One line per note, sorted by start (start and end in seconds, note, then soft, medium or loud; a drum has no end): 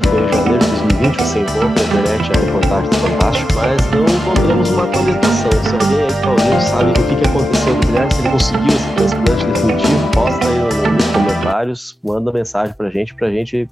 0.00 0.24 E2 loud
0.00 2.30 G3 medium
0.00 2.30 D4 medium
0.00 9.22 D5 medium
0.00 2.32 E5 medium
0.00 kick loud
0.00 closed hi-hat medium
0.04 2.31 E4 medium
0.04 2.32 G4 medium
0.04 2.31 B4 medium
0.04 2.32 B5 medium
0.18 muted clean electric guitar stroke soft
0.32 0.53 E2 medium
0.32 0.43 C4 medium
0.32 closed hi-hat medium
0.46 0.57 B3 medium
0.61 0.82 E2 medium
0.61 0.72 A3 medium
0.61 snare loud
0.61 closed hi-hat medium
0.90 1.11 E2 medium
0.90 muted clean electric guitar stroke soft
0.90 kick medium
0.90 closed hi-hat medium
1.04 1.15 C4 medium
1.04 closed hi-hat soft
1.19 1.40 E2 medium
1.19 1.29 B3 medium
1.19 closed hi-hat medium
1.48 1.69 D2 medium
1.48 muted clean electric guitar stroke soft
1.48 closed hi-hat medium
1.62 1.72 A3 medium
1.77 1.98 E2 medium
1.77 snare medium
1.77 closed hi-hat medium
1.91 2.01 G3 medium
2.05 2.26 E2 medium
2.05 muted clean electric guitar stroke soft
2.05 closed hi-hat medium
2.20 2.30 E3 medium
2.33 2.55 D2 medium
2.33 4.32 A3 medium
2.33 4.32 D4 medium
2.33 2.45 D4 medium
2.33 4.32 F4 medium
2.33 4.35 A4 medium
2.33 4.33 C5 medium
2.33 9.23 F5 medium
2.33 4.34 C6 medium
2.33 kick loud
2.33 closed hi-hat medium
2.48 muted clean electric guitar stroke soft
2.63 2.84 D2 loud
2.63 2.73 C4 medium
2.63 kick medium
2.63 closed hi-hat medium
2.92 3.13 D2 medium
2.92 snare loud
2.92 closed hi-hat medium
3.06 3.17 D4 medium
3.20 3.42 D2 medium
3.20 muted clean electric guitar stroke soft
3.20 kick medium
3.20 closed hi-hat medium
3.35 3.46 C4 medium
3.35 closed hi-hat soft
3.50 3.70 D2 medium
3.50 kick medium
3.50 closed hi-hat medium
3.64 3.75 C4 medium
3.78 3.99 C2 medium
3.78 muted clean electric guitar stroke soft
3.78 kick medium
3.78 closed hi-hat medium
3.93 4.03 A3 medium
4.07 4.28 D2 medium
4.07 muted clean electric guitar stroke soft
4.07 snare loud
4.07 closed hi-hat medium
4.34 4.78 G1 medium
4.34 6.62 G3 medium
4.34 4.47 G3 medium
4.34 6.63 D4 medium
4.34 6.63 F4 medium
4.34 6.93 G4 medium
4.34 6.35 A#4 medium
4.34 6.93 A#5 medium
4.34 kick medium
4.34 closed hi-hat medium
4.50 4.61 A#3 medium
4.65 closed hi-hat medium
4.79 muted clean electric guitar stroke soft
4.94 5.15 G1 medium
4.94 5.04 C4 medium
4.94 closed hi-hat medium
5.08 5.19 D4 medium
5.22 5.43 G1 medium
5.22 5.33 A#3 medium
5.22 snare loud
5.22 closed hi-hat medium
5.51 5.72 G1 medium
5.51 muted clean electric guitar stroke soft
5.51 kick medium
5.51 closed hi-hat medium
5.66 5.76 A3 medium
5.80 6.01 G1 medium
5.80 5.91 G3 medium
5.80 closed hi-hat medium
6.09 6.30 G1 medium
6.09 muted clean electric guitar stroke soft
6.09 closed hi-hat medium
6.24 6.34 G3 medium
6.38 6.59 G1 medium
6.38 6.52 D5 soft
6.38 6.52 G5 medium
6.38 snare loud
6.38 closed hi-hat medium
6.52 6.63 F3 medium
6.52 6.80 C5 soft
6.52 6.80 F5 medium
6.66 6.88 G1 medium
6.66 muted clean electric guitar stroke soft
6.66 closed hi-hat medium
6.81 6.92 F3 medium
6.81 7.09 A4 soft
6.81 7.09 D5 medium
6.94 7.16 D2 medium
6.94 9.22 A3 medium
6.94 7.06 D4 medium
6.94 9.22 D4 medium
6.94 9.23 F4 medium
6.94 9.24 A4 medium
6.94 9.23 C5 medium
6.94 9.24 C6 medium
6.94 kick loud
6.94 closed hi-hat medium
7.10 muted clean electric guitar stroke soft
7.24 7.45 D2 medium
7.24 7.35 C4 medium
7.24 kick medium
7.24 closed hi-hat medium
7.39 closed hi-hat soft
7.53 7.74 D2 medium
7.53 snare loud
7.53 closed hi-hat medium
7.68 7.78 D4 medium
7.82 8.03 D2 medium
7.82 muted clean electric guitar stroke soft
7.82 kick medium
7.82 closed hi-hat medium
7.97 8.07 C4 medium
8.11 8.32 D2 medium
8.11 kick medium
8.11 closed hi-hat medium
8.26 8.36 C4 medium
8.40 8.61 C2 medium
8.40 muted clean electric guitar stroke soft
8.40 kick medium
8.40 closed hi-hat medium
8.55 8.65 A3 medium
8.68 8.89 D2 medium
8.68 muted clean electric guitar stroke soft
8.68 snare loud
8.68 closed hi-hat medium
8.98 9.18 D2 medium
8.98 9.08 G3 medium
8.98 closed hi-hat medium
9.12 9.22 A3 medium
9.25 9.47 E2 medium
9.25 11.53 G3 medium
9.25 11.53 D4 medium
9.25 11.53 E4 medium
9.25 11.53 G4 medium
9.25 11.53 B4 medium
9.25 11.53 D5 medium
9.25 11.53 E5 medium
9.25 11.53 B5 medium
9.25 kick loud
9.25 closed hi-hat medium
9.41 muted clean electric guitar stroke soft
9.55 9.76 E2 medium
9.55 9.66 C4 medium
9.55 closed hi-hat medium
9.69 9.80 B3 medium
9.84 10.05 E2 medium
9.84 9.95 A3 medium
9.84 snare loud
9.84 closed hi-hat medium
10.13 10.34 E2 medium
10.13 muted clean electric guitar stroke soft
10.13 kick medium
10.13 closed hi-hat medium
10.27 10.38 C4 medium
10.41 10.62 E2 medium
10.41 10.52 B3 medium
10.41 closed hi-hat medium
10.71 10.91 D2 medium
10.71 muted clean electric guitar stroke soft
10.71 closed hi-hat medium
10.85 10.96 A3 medium
10.99 11.20 E2 medium
10.99 snare loud
10.99 closed hi-hat medium
11.14 11.25 G3 medium
11.28 11.49 E2 medium
11.28 muted clean electric guitar stroke soft
11.28 closed hi-hat medium
11.43 11.53 E3 medium